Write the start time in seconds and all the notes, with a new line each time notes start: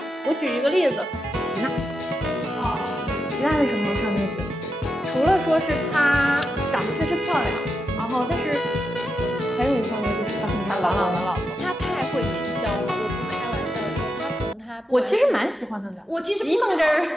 Already playing: A4 F#5 G#5
0.01 E4
0.25 F#3 A3 C#4 G#4 A4
0.43 D#4 C#5 E5 A5
0.48 E3 A3 C#4 A4
0.69 A3 C#4 A4
0.80 G#4
0.91 A4, snare
1.02 A4
1.13 E3 A3 C#4 A4, mid tom
1.24 G#4, floor tom
1.33 E1 E3 B3 E4 F#4 G#4 B4 E5 G#5, kick, snare, crash, muted conga, shekere
1.55 E3 B3 E4 G#4, snare, muted conga, shekere
1.60 G#4
1.67 E1 B3 E4 G#4, snare
1.77 kick, snare, high conga, shekere
1.88 E2, muted clean electric guitar stroke
1.99 E3 E4 G#4, muted steel-string acoustic guitar stroke, shekere
2.11 C#5, snare
2.21 B1 F#3 B3 D#4 F#4 B4 D#5 F#5, kick, muted conga, high conga, shekere
2.33 B3 D#4 F#4
2.42 B1 F#3 B3 D#4 A4, snare, shekere
2.54 snare
2.64 G#4, kick, high conga, shekere
2.74 F#2 A4, snare
2.78 B3
2.86 F#3 B3 D#4, muted conga, shekere
2.90 F#4
2.97 C#2 B4, snare
3.07 F#1 F#3 A3 C#4 G#4 C#5 G#5, kick, snare, muted conga, shekere
3.29 D#2 F#3 A3 C#4 G#4 A4, snare, muted conga, shekere
3.41 A3 G#4, snare
3.50 C#2 B4, kick, snare, high conga, shekere
3.63 B4
3.73 F#3 A3 G#4
3.84 F#2 C#5, snare
3.93 A1 E3 A3 C#4 A4 B4 C#5 E5, kick, muted conga, shekere
4.07 A1 A3 C#4 A4
4.16 A3 C#4 A4, muted steel-string acoustic guitar stroke, snare, high conga, low conga, shekere
4.38 A1 G#4, kick, high conga, shekere
4.50 A4, snare
4.61 F1 E3 A3 C#4 A4, muted conga, shekere
4.72 B4
4.82 E1 E3 B3 E4 F#4 G#4 B4 G#5, muted clean electric guitar stroke, kick, snare, muted conga, shekere
5.04 E3 B3 E4 G#4, muted clean electric guitar stroke, snare, muted conga, shekere
5.15 E1 B3 E4 G#4, snare
5.25 B4, kick, snare, high conga, shekere
5.38 E2 B4
5.47 E3 B3 E4 G#4, shekere
5.58 C#5, snare
5.68 B1 F#3 B3 D#4 F#4 B4 D#5 F#5, kick, muted conga, high conga, shekere
5.81 B3 F#4
5.91 B1 F#3 B3 D#4 F#4 A4, snare, shekere
6.03 snare
6.13 G#4, kick, high conga, shekere
6.23 F#2 B3 A4, snare
6.36 F#3 B3 D#4 F#4, muted conga, shekere
6.47 B1 B4, snare
6.55 F#1 F#3 A3 C#4 G#4 C#5 F#5 G#5, kick, snare, muted conga
6.59 shekere
6.76 D#2 F#3 A3 G#4 A4, snare, shekere
6.81 C#4 G#4, muted conga
6.90 A3 C#4 G#4, snare
7.01 C#2 B4, kick, snare, high conga, shekere
7.13 B4
7.22 F#3 A3 C#4 G#4, shekere
7.33 F#2 C#5, snare
7.43 A1 E3 A3 C#4 A4 B4 C#5 E5, kick, muted conga, shekere
7.56 A3 C#4, muted steel-string acoustic guitar stroke
7.65 E3 A3 C#4 A4, snare, high conga, low conga, shekere
7.70 A4
7.88 F#1 C#5, kick, high conga, shekere
7.99 A4, snare
8.09 E1 E3 A3 C#4 A4, muted conga, shekere
8.20 B4, snare
8.30 E1 B3 E4 G#4 B4 E5 G#5, muted steel-string acoustic guitar stroke, kick, snare, muted conga, shekere
8.52 E3 B3 E4 G#4 B4, snare, muted conga, shekere
8.64 E1 B3 E4 G#4, snare
8.74 B4, kick, snare, high conga, shekere
8.86 A#1 B4
8.95 E3 B3 E4 G#4 B4, shekere
9.07 C#5, snare
9.11 B4
9.18 B1 F#3 B3 D#4 F#4 B4 D#5 F#5, kick, muted conga, high conga, shekere
9.30 B3 D#4 F#4
9.39 B1 F#3 B3 D#4 F#4 A4, snare, shekere
9.52 snare
9.61 G#4, kick, high conga, shekere
9.73 F#2 A4, snare
9.82 F#3 B3 G#4, muted conga, shekere
9.87 D#4 F#4
9.94 B1 B4, snare
10.03 F#1 F#4 A4 C#5 G#5, kick, snare, muted conga, shekere
10.07 F#3 A3 C#4, muted steel-string acoustic guitar stroke
10.23 D#2 E4 A4, muted conga
10.27 F#3 A3 C#4 G#4, snare, shekere
10.39 A3 C#4 G#4, snare
10.47 C#2 F#4 B4, kick, snare, high conga, shekere
10.60 B4
10.68 F#3 A3 A4, shekere
10.72 C#4 G#4
10.81 G#1, snare
10.92 A1 E3 A3 C#4 A4 B4 C#5 E5 A5, kick, muted conga, shekere
11.03 A1 C#4 A4
11.13 E3 A3 C#4 A4, snare, high conga, shekere
11.26 snare
11.35 A1 G#4, kick, high conga, shekere
11.47 A4, snare
11.57 C#2 E3 C#4 A4, muted steel-string acoustic guitar stroke, muted conga, shekere
11.69 B4
11.79 E1 E3 B3 E4 F#4 G#4 B4 G#5, muted clean electric guitar stroke, kick, snare, muted conga, shekere
12.01 E3 B3 E4 G#4, snare, muted conga, shekere
12.12 E1 B3 E4 G#4, snare
12.22 B4, kick, snare, high conga, shekere
12.34 E2 B4
12.44 E3 B3 E4 G#4, shekere
12.56 C#5, snare
12.66 B1 F#3 B3 D#4 F#4 B4 D#5 F#5, kick, muted conga, high conga, shekere
12.79 B3 D#4 F#4
12.88 B1 F#3 B3 D#4 F#4 A4, snare, shekere
13.01 snare
13.09 G#4, kick, high conga, shekere
13.21 F#2 A4, snare
13.30 F#3 B3 D#4 F#4, muted conga, shekere
13.43 B1 B4, snare
13.51 F#1 F#3 A3 C#4 G#4 A4 C#5 G#5, kick, snare, muted conga, shekere
13.66 E4
13.73 D#2 F#3 A3 C#4 G#4 A4, snare, muted conga, shekere
13.86 A3 C#4 G#4, snare
13.96 C#2 F#4 B4, kick, snare, high conga, shekere
14.08 B4
14.17 A3 C#4 E4 G#4, muted steel-string acoustic guitar stroke, shekere
14.30 C#5, snare
14.39 A1 E3 A3 C#4 A4 B4 C#5 E5 A5, kick, muted conga, low conga, shekere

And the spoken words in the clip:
我举一个例子，吉娜，嗯嗯，吉娜为什么能上这个节目？除了说是她长得确实漂亮，然后但是还有一方面就是钢铁他老郎朗的老婆。他太会营销了，我不开玩笑说，他从他我其实蛮喜欢他的，我其实不凤汁儿。